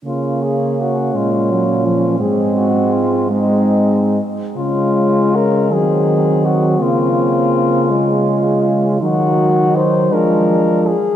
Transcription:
X:1
M:6/8
L:1/8
Q:3/8=54
K:Db
V:1 name="French horn"
F A G F3 | A G F E2 z | F2 B A2 G | F4- F z |
G2 c B2 A |]
V:2 name="French horn"
D6 | C3 C2 z | D3 C3- | C3 F3 |
E3 =D2 z |]
V:3 name="French horn" clef=bass
B,3 A, G, F, | A,3 A,2 z | A,3 G,3 | B,3 A,3 |
G,3 A,2 z |]
V:4 name="French horn" clef=bass
D,3 B,,3 | A,,4- A,, z | D,3 E,3 | D,6 |
E,3 F,2 z |]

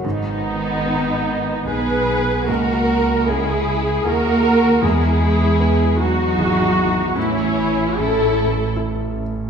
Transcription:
X:1
M:3/4
L:1/8
Q:1/4=77
K:G#m
V:1 name="Viola section"
D4 B2 | A2 G2 A2 | G3 F3 | E2 =A2 z2 |]
V:2 name="Violin section"
D4 B2 | A2 G2 A2 | G3 F3 | E2 =A2 z2 |]
V:3 name="Violin section"
B,4 G2 | F2 E2 F2 | E3 D3 | C2 E2 z2 |]
V:4 name="Felt piano"
G,,2 B,2 [DG]2 | C,,2 C2 [EG]2 | E,,2 B,2 [E,G]2 | =A,,2 C2 [E=A]2 |]
V:5 name="Cello section" clef=bass
D,4 B,2 | A,2 G,2 A,2 | G,3 F,3 | E,2 =A,2 z2 |]
V:6 name="Double bass section" clef=bass
G,,,4 B,,,2 | C,,4 D,,2 | E,,4 G,,,2 | =A,,,6 |]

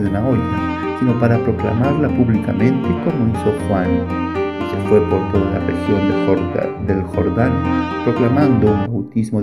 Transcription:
X:1
M:7/8
L:1/16
Q:1/4=118
K:Cm
V:1 name="Nylon-string guitar"
E2 B,2 C2 G2 F2 G2 A2 | F2 C2 D2 G2 F2 G2 A2 | E2 B,2 C2 G2 F2 G2 A2 | F2 C2 D2 G2 F2 G2 A2 |
E2 B,2 C2 G2 F2 G2 A2 |]
V:2 name="Viola"
E8- E2 C2 E2 | B,12 D2 | C4 E2 D4 E4 | D12 z2 |
E8- E2 C2 D2 |]
V:3 name="Woodwind section"
z12 z2 | z12 z2 | z12 z2 | z12 z2 |
[B,CE]12- [B,CE]2 |]
V:4 name="Cello" clef=bass
F,, F,, F,,2 z4 z G,,2 F,, z G,, | F,, F,,4- F,, F,2 F,, D, z F,,3 | F,, F,, F,,2 z4 z G,,2 F,, z G,, | F,, F,,4- F,, F,2 F,, D, z F,,3 |
F,, F,, F,,2 z4 z G,,2 F,, z G,, |]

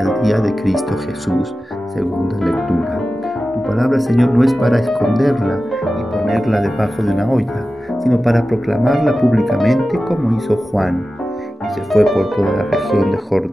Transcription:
X:1
M:4/4
L:1/16
Q:"Swing" 1/4=146
K:Gm
V:1 name="Upright piano"
[CEGc]6 [D^FAd]6 z4 | z6 =E2 F2 _E2 D2 F2 | E2 C2 z2 G2 ^G2 =B2 ^c2 ^d2 | d2 F2 A2 c2 d2 e2 f2 f2- |
f8 z8 | z4 z d f d e G B d e c B _A | A12 z4 | f2 e2 d2 =B2 c2 d2 (3c2 _B2 A2 |]
V:2 name="Upright piano"
A,,,4 [A,CG]2 z2 D,,4 [CD^F]2 z2 | [G,,G,]4 [G,A,B,F]2 z2 D,,4 [G,A,B,F]2 z2 | C,,4 [B,CE]2 z2 =B,,,4 [^G,A,=B,^C^D]2 z2 | B,,,4 [A,B,CD]2 z2 [F,,,A,,]4 [A,B,CD]2 z2 |
D,,4 [F,CD]2 z2 ^C,,4 [^E,=B,^C^D]2 z2 | [C,,C,]4 [B,CDE]2 z2 G,,,4 [B,CDE]2 z2 | A,,,4 [A,CG]2 z2 D,,4 [CD^F]2 z2 | G,,4 [A,B,FG]2 z2 [D,,D,]4 [A,B,FG]2 z2 |]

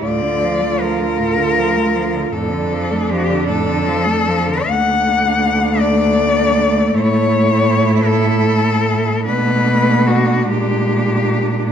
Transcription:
X:1
M:6/8
L:1/16
Q:3/8=52
K:Dm
V:1 name="Cello"
d4 B8 | A4 G2 A6 | [K:D] f6 d6 | c6 A6 |
B4 F2 G6 |]
V:2 name="Cello"
F12 | D12 | [K:D] D12 | E12 |
D12 |]
V:3 name="Cello" clef=bass
A,, D, F, A, F, D, A,, D, F, A, F, D, | A,, D, F, A, F, D, A,, D, F, A, F, D, | [K:D] A,12- | A,12 |
A,6 _A,6 |]
V:4 name="Cello" clef=bass
D,,12 | F,,12 | [K:D] D,,12 | A,,12 |
B,,6 _B,,6 |]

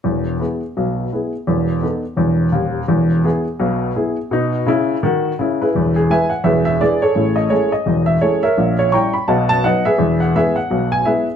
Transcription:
X:1
M:4/4
L:1/8
Q:"Swing" 1/4=169
K:E
V:1 name="Upright piano"
z8 | z8 | z8 | z6 z [EGB]- |
[EGB] G [Beg] f [GBe] e [GB=d] [GAc]- | [GAc] d [GAc] d2 e [GAc] [^Ace]- | [^Ace] c [=g^ac'] b [df=a] a [Bdf] [^GBe]- | [GBe] f [GBe] f2 g [GBe] z |]
V:2 name="Upright piano" clef=bass
[E,,,E,,]2 [B,EG]2 [B,,,B,,]2 [B,EG]2 | [E,,,E,,]2 [B,DA]2 [E,,,E,,]2 [D,,,D,,]2 | [E,,,E,,]2 [B,EG]2 [B,,,B,,]2 [B,EG]2 | [B,,D]2 [C,E]2 [D,F]2 [C,E]2 |
[E,,,E,,]2 [G,E]2 [E,,,E,,]2 [G,=DE]2 | [A,,,A,,]2 [G,CE]2 [E,,,E,,]2 [G,CE]2 | [^A,,,^A,,]2 [=G,CE]2 [B,,,B,,]2 [F,B,D]2 | [E,,,E,,]2 [G,B,E]2 [B,,,B,,]2 [G,B,E]2 |]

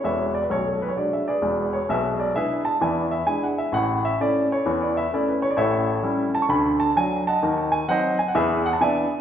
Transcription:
X:1
M:4/4
L:1/16
Q:"Swing" 1/4=130
K:A
V:1 name="Grand piano"
[Bce]2 d B c A B c d e [GBd]4 c2 | [GBe]2 d2 [GBe]2 a2 [deg]2 e2 g f e2 | f2 e2 d2 c3 d e2 d B c d | [Ace]6 a c' b2 a2 g2 [^dfa]2- |
[^dfa]2 g2 [^Bdf]2 g f [G=Be]2 f a [=deg]4 |]
V:2 name="Grand piano" clef=bass
[E,,,E,,]4 [B,,,,B,,,]4 [G,DF]4 [E,,,E,,]4 | [B,,,B,,]4 [G,DE]4 [E,,E,]4 [G,DE]4 | [A,,,A,,]4 [A,CE]4 [E,,E,]4 [A,CE]4 | [A,,,A,,]4 [=G,CE]4 [D,,D,]4 [F,DF]4 |
[^D,,^D,]4 [F,^B,^D]4 [E,,E,]4 [E,=B,=D]4 |]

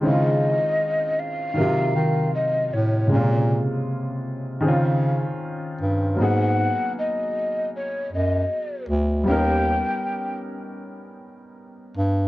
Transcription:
X:1
M:4/4
L:1/16
Q:"Swing 16ths" 1/4=78
K:Abmix
V:1 name="Flute"
e6 f6 e2 d2- | d2 z12 z2 | g4 e4 d2 e4 z2 | =g6 z8 z2 |]
V:2 name="Upright piano"
[E,A,CD_F=F]8 [C,E,G,FB]8 | [C,D,A,B,F]8 [E,CDFA]8 | [G,B,_CEA]16 | [=G,_CDEB]16 |]
V:3 name="Bass clarinet" clef=bass
D,3 z4 z C,2 E,2 z2 =A,,2 | B,,3 z4 z D,4 z2 =G,,2 | A,,3 z6 z G,,2 z2 =D,,2 | E,,3 z8 z3 =G,,2 |]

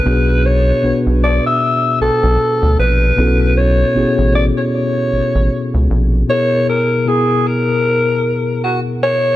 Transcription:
X:1
M:4/4
L:1/16
Q:"Swing 16ths" 1/4=77
K:A
V:1 name="Alto saxophone"
B2 c3 z d e3 A4 B2- | B2 c4 d c6- c z2 | c2 ^A2 G2 A6 F2 c2 |]
V:2 name="Tine electric piano"
[B,,B,DFG]3 z [B,,B,DFB]6 z6 | [B,,B,CEFA]3 z [B,,B,CEFG]6 z6 | [B,,B,EG^A]3 z [B,,B,EGA]6 z6 |]
V:3 name="Analog synth bass" clef=bass
B,,,4 B,,, B,,,2 z3 B,,, B,,, z D,, ^A,,,2 | B,,,4 A,,, A,,,2 z3 A,,, A,,, z C,, ^A,,,2 | z16 |]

